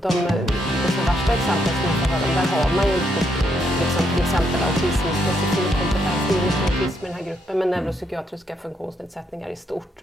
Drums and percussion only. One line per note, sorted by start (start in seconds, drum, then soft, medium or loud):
0.09 snare medium
0.29 mid tom medium
0.48 kick loud
0.48 open hi-hat soft
0.88 snare loud
0.88 open hi-hat medium
1.07 kick medium
1.26 kick medium
1.26 open hi-hat medium
1.65 snare loud
1.65 open hi-hat medium
2.05 kick loud
2.05 open hi-hat medium
2.44 snare loud
2.44 open hi-hat medium
2.63 kick medium
2.82 kick medium
2.82 open hi-hat soft
3.21 snare loud
3.21 open hi-hat soft
3.41 kick loud
3.60 open hi-hat medium
3.99 snare loud
3.99 open hi-hat medium
4.18 kick medium
4.38 kick medium
4.38 open hi-hat medium
4.76 snare loud
4.76 open hi-hat medium
4.95 kick loud
5.15 open hi-hat medium
5.52 snare loud
5.52 open hi-hat medium
5.72 kick medium
5.91 kick loud
5.91 open hi-hat medium
6.29 snare loud
6.29 open hi-hat medium
6.49 snare medium
6.67 kick loud
6.67 crash medium